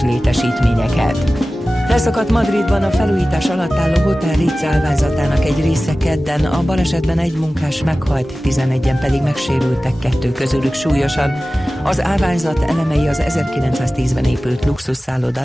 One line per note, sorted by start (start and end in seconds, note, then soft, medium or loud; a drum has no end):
0.00 0.88 D#3 medium
0.00 1.89 F3 medium
0.00 1.89 G#3 medium
0.00 0.88 B3 medium
0.00 1.88 F4 medium
0.00 0.13 G#5 loud
0.11 0.36 B3 medium
0.11 0.36 D#4 medium
0.11 0.36 F4 medium
0.11 0.36 G#4 medium
0.11 closed hi-hat medium
0.24 0.34 F1 loud
0.24 kick medium
0.24 closed hi-hat soft
0.37 0.78 F5 loud
0.37 snare loud
0.49 0.74 B3 medium
0.49 0.74 D#4 medium
0.49 0.74 F4 medium
0.49 0.75 G#4 medium
0.49 snare soft
0.49 closed hi-hat soft
0.63 0.82 G#1 loud
0.63 kick medium
0.63 closed hi-hat medium
0.76 0.92 D#5 loud
0.76 closed hi-hat soft
0.88 1.08 A#1 loud
0.88 1.90 D3 medium
0.88 1.90 A#3 medium
0.88 1.12 C4 medium
0.88 1.13 D4 medium
0.88 1.13 F4 medium
0.88 1.13 G#4 medium
0.88 1.41 D5 medium
0.88 closed hi-hat loud
1.02 closed hi-hat soft
1.15 1.34 F1 loud
1.15 snare soft
1.15 closed hi-hat medium
1.26 1.43 C4 medium
1.26 1.43 D4 medium
1.26 1.43 F4 medium
1.26 1.43 G#4 medium
1.26 kick medium
1.26 closed hi-hat medium
1.41 snare loud
1.51 1.76 C4 medium
1.51 1.76 D4 medium
1.51 1.76 F4 medium
1.51 1.77 G#4 medium
1.66 1.85 A#1 medium
1.66 2.14 F#5 loud
1.66 open hi-hat medium
1.79 closed hi-hat medium
1.90 2.10 D#2 loud
1.90 5.98 D#3 medium
1.90 3.94 F#3 medium
1.90 4.96 A#3 medium
1.90 2.06 C#4 medium
1.90 3.95 C#4 medium
1.90 2.07 F4 medium
1.90 2.07 F#4 medium
1.90 3.95 F#4 medium
1.90 2.07 A#4 medium
1.90 kick loud
1.90 closed hi-hat loud
2.05 closed hi-hat soft
2.16 2.40 C#4 medium
2.16 2.40 F4 medium
2.16 2.40 F#4 medium
2.16 2.41 G#4 medium
2.16 closed hi-hat medium
2.29 2.39 D#2 loud
2.29 kick medium
2.29 closed hi-hat soft
2.43 2.83 F5 loud
2.43 snare loud
2.54 2.78 C#4 medium
2.54 2.79 F4 medium
2.54 2.79 F#4 medium
2.54 2.79 A#4 medium
2.54 snare soft
2.54 closed hi-hat soft
2.68 2.87 F#2 medium
2.68 kick medium
2.68 closed hi-hat medium
2.81 2.96 D#5 loud
2.81 snare soft
2.81 closed hi-hat soft
2.92 3.13 F#2 loud
2.92 3.17 C#4 medium
2.92 3.17 F4 medium
2.92 3.17 F#4 medium
2.92 3.17 A#4 medium
2.92 3.45 F#5 medium
2.92 kick medium
2.92 closed hi-hat medium
3.19 3.38 C#2 loud
3.19 closed hi-hat medium
3.32 3.48 C#4 medium
3.32 3.48 F4 medium
3.32 3.48 F#4 medium
3.32 3.48 A#4 medium
3.32 closed hi-hat medium
3.45 snare loud
3.57 3.81 C#4 medium
3.57 3.82 F4 medium
3.57 3.82 F#4 medium
3.57 3.82 A#4 medium
3.70 3.90 C#2 medium
3.70 4.18 D#5 loud
3.70 open hi-hat medium
3.83 closed hi-hat soft
3.95 4.15 C2 medium
3.95 4.98 G3 medium
3.95 4.98 C4 medium
3.95 4.12 D4 medium
3.95 4.12 D#4 medium
3.95 4.98 G4 medium
3.95 4.12 G4 medium
3.95 4.12 A#4 medium
3.95 kick loud
3.95 closed hi-hat loud
4.21 4.45 D4 medium
4.21 4.45 D#4 medium
4.21 4.46 G4 medium
4.21 4.46 A#4 medium
4.21 closed hi-hat medium
4.34 4.44 C2 loud
4.34 kick medium
4.34 closed hi-hat soft
4.47 4.88 G5 loud
4.47 snare loud
4.60 4.84 D4 medium
4.60 4.84 D#4 medium
4.60 4.84 G4 medium
4.60 4.85 A#4 medium
4.73 4.92 D#2 medium
4.73 kick medium
4.73 closed hi-hat medium
4.85 4.99 F5 loud
4.85 closed hi-hat soft
4.98 5.25 F1 loud
4.98 6.00 F3 medium
4.98 6.00 A3 medium
4.98 6.00 C4 medium
4.98 5.23 C4 medium
4.98 5.23 D#4 medium
4.98 6.00 F4 medium
4.98 5.23 G4 medium
4.98 5.23 A4 medium
4.98 5.50 D#5 medium
4.98 kick medium
4.98 closed hi-hat medium
5.11 closed hi-hat soft
5.24 5.50 G1 loud
5.24 snare soft
5.24 closed hi-hat medium
5.37 5.53 C4 medium
5.37 5.53 D#4 medium
5.37 5.53 G4 medium
5.37 5.54 A4 medium
5.37 kick medium
5.37 closed hi-hat medium
5.50 5.59 A1 medium
5.50 5.72 D5 medium
5.50 snare medium
5.62 5.73 F1 medium
5.62 5.86 C4 medium
5.62 5.87 D#4 medium
5.62 5.87 G4 medium
5.62 5.87 A4 medium
5.76 mid tom medium
5.88 5.98 G1 medium
5.88 floor tom loud
6.01 6.20 F1 medium
6.01 6.25 C4 medium
6.01 6.25 D#4 medium
6.01 6.25 G4 medium
6.01 6.26 A4 medium
6.01 kick medium
6.01 closed hi-hat medium
6.14 closed hi-hat soft
6.26 closed hi-hat medium
6.39 6.49 F2 medium
6.39 6.63 C4 medium
6.39 6.63 D#4 medium
6.39 6.64 G4 medium
6.39 6.64 A4 medium
6.39 kick medium
6.39 closed hi-hat soft
6.53 6.72 C2 medium
6.53 snare loud
6.77 6.97 D2 medium
6.77 7.34 C4 medium
6.77 7.34 D#4 medium
6.77 7.34 G4 medium
6.77 6.85 G#4 medium
6.77 kick medium
6.77 closed hi-hat medium
6.85 7.37 A4 loud
6.91 closed hi-hat soft
7.04 7.23 D#2 medium
7.04 kick medium
7.04 closed hi-hat medium
7.16 closed hi-hat soft
7.29 closed hi-hat medium
7.42 closed hi-hat medium
7.55 7.65 F2 medium
7.55 snare medium
7.68 7.92 C4 medium
7.68 7.92 D#4 medium
7.68 7.92 G4 medium
7.68 7.92 C5 medium
7.81 7.91 D#2 medium
7.81 mid tom medium
7.93 8.04 F1 medium
7.93 floor tom medium
8.06 8.16 A#1 medium
8.06 10.10 D3 medium
8.06 10.11 F3 medium
8.06 11.12 G3 medium
8.06 10.10 A#3 medium
8.06 8.30 D4 medium
8.06 8.30 F4 medium
8.06 10.10 F4 medium
8.06 8.30 G4 medium
8.06 8.31 C5 medium
8.06 kick medium
8.06 closed hi-hat medium
8.18 closed hi-hat soft
8.32 closed hi-hat medium
8.44 8.55 D2 medium
8.44 8.69 D4 medium
8.44 8.69 F4 medium
8.44 8.69 G4 medium
8.44 8.69 C5 medium
8.44 kick medium
8.44 closed hi-hat soft
8.58 snare loud
8.70 closed hi-hat soft
8.83 9.03 A#1 medium
8.83 9.15 D4 medium
8.83 9.16 F4 medium
8.83 9.16 G4 medium
8.83 9.16 C5 medium
8.83 9.12 G5 medium
8.83 kick medium
8.83 closed hi-hat medium
8.96 snare soft
8.96 closed hi-hat soft
9.09 9.25 F5 medium
9.09 muted fingered electric bass stroke soft
9.09 kick medium
9.09 closed hi-hat medium
9.22 9.32 A#2 medium
9.22 9.35 D5 loud
9.22 closed hi-hat soft
9.34 9.51 D4 medium
9.34 9.51 F4 medium
9.34 9.52 G4 medium
9.34 9.41 C5 medium
9.34 9.52 C5 medium
9.34 snare soft
9.34 closed hi-hat medium
9.47 9.58 F2 medium
9.47 9.84 A#4 medium
9.47 closed hi-hat medium
9.61 9.93 D4 medium
9.61 9.93 F4 medium
9.61 9.93 G4 medium
9.61 9.94 C5 medium
9.61 snare loud
9.74 9.83 A#1 medium
9.86 10.00 A1 medium
9.86 open hi-hat medium
9.99 10.09 A#1 medium
9.99 closed hi-hat soft
10.12 10.22 A1 medium
10.12 11.15 C3 medium
10.12 11.14 D#3 medium
10.12 10.36 C4 medium
10.12 10.37 D#4 medium
10.12 10.37 G4 medium
10.12 14.20 A4 medium
10.12 10.37 B4 medium
10.12 12.16 D#5 medium
10.12 kick loud
10.12 closed hi-hat medium
10.38 10.63 C5 medium
10.38 closed hi-hat medium
10.51 10.60 C2 medium
10.51 10.75 C4 medium
10.51 10.75 D#4 medium
10.51 10.75 G4 medium
10.51 10.76 B4 medium
10.51 kick medium
10.51 closed hi-hat soft
10.64 10.92 D#5 loud
10.64 snare loud
10.89 11.09 A1 medium
10.89 11.14 C4 medium
10.89 11.15 D#4 medium
10.89 11.16 G4 medium
10.89 11.16 B4 medium
10.89 11.03 F5 loud
10.89 kick medium
10.89 closed hi-hat medium
11.02 11.89 F#5 loud
11.02 closed hi-hat soft
11.15 11.25 D2 loud
11.15 14.21 D3 medium
11.15 12.18 F#3 medium
11.15 11.36 C4 medium
11.15 12.17 C4 medium
11.15 11.36 D#4 medium
11.15 11.36 F#4 medium
11.15 11.37 A4 medium
11.15 closed hi-hat medium
11.28 11.38 D3 medium
11.40 11.57 C4 medium
11.40 11.57 D#4 medium
11.40 11.57 F#4 medium
11.40 11.57 C5 medium
11.40 closed hi-hat medium
11.54 11.64 F#2 medium
11.54 kick medium
11.54 closed hi-hat medium
11.66 11.98 C4 medium
11.66 11.99 D#4 medium
11.66 11.99 F#4 medium
11.66 11.99 C5 medium
11.66 snare loud
11.80 11.89 D2 medium
11.92 12.05 C2 medium
11.92 open hi-hat medium
12.05 12.15 D2 medium
12.05 closed hi-hat soft
12.18 12.28 G1 medium
12.18 14.22 G3 medium
12.18 12.42 A#3 medium
12.18 14.22 A#3 medium
12.18 12.42 D4 medium
12.18 12.42 F4 medium
12.18 14.76 F4 medium
12.18 12.43 A4 medium
12.18 kick loud
12.18 closed hi-hat medium
12.44 12.72 A#4 medium
12.44 closed hi-hat medium
12.56 12.66 A#1 medium
12.56 12.80 A#3 medium
12.56 12.81 D4 medium
12.56 12.81 F4 medium
12.56 12.81 G4 medium
12.56 kick medium
12.56 closed hi-hat soft
12.70 12.98 D5 loud
12.70 snare loud
12.83 snare soft
12.95 13.15 G1 medium
12.95 13.27 A#3 medium
12.95 13.27 D4 medium
12.95 13.27 F4 medium
12.95 13.28 A4 medium
12.95 13.09 F5 loud
12.95 kick medium
12.95 snare soft
12.95 closed hi-hat medium
13.08 13.95 F5 loud
13.08 closed hi-hat soft
13.21 kick medium
13.21 closed hi-hat medium
13.34 13.43 G2 medium
13.34 closed hi-hat soft
13.46 13.62 A#3 medium
13.46 13.63 D4 medium
13.46 13.63 F4 medium
13.46 13.63 A4 medium
13.46 closed hi-hat medium
13.59 13.69 D2 medium
13.59 closed hi-hat soft
13.71 14.04 A#3 medium
13.71 14.04 D4 medium
13.71 14.04 F4 medium
13.71 14.04 C5 medium
13.71 snare loud
13.84 13.94 G1 medium
13.97 14.07 A#1 medium
13.97 open hi-hat medium
14.11 14.20 C2 medium
14.11 closed hi-hat soft
14.23 14.34 F1 loud
14.23 14.76 D#3 medium
14.23 14.76 F3 medium
14.23 14.76 G#3 medium
14.23 14.47 C4 medium
14.23 14.76 C4 medium
14.23 14.48 D#4 medium
14.23 14.48 G4 medium
14.23 14.48 G#4 medium
14.23 kick medium
14.23 closed hi-hat medium
14.50 closed hi-hat medium
14.61 14.72 G#1 medium
14.61 14.76 C4 medium
14.61 14.76 D#4 medium
14.61 14.76 G4 medium
14.61 14.76 G#4 loud
14.61 kick medium
14.61 closed hi-hat soft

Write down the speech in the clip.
létesítményeket. Leszakadt Madridban a felújítás alatt álló Hotel Ritz állványzatának egy része kedden. A balesetben egy munkás meghalt, 11-en pedig megsérültek, kettő közülük súlyosan. Az állványzat elemei az 1910-ben épült luxusszálloda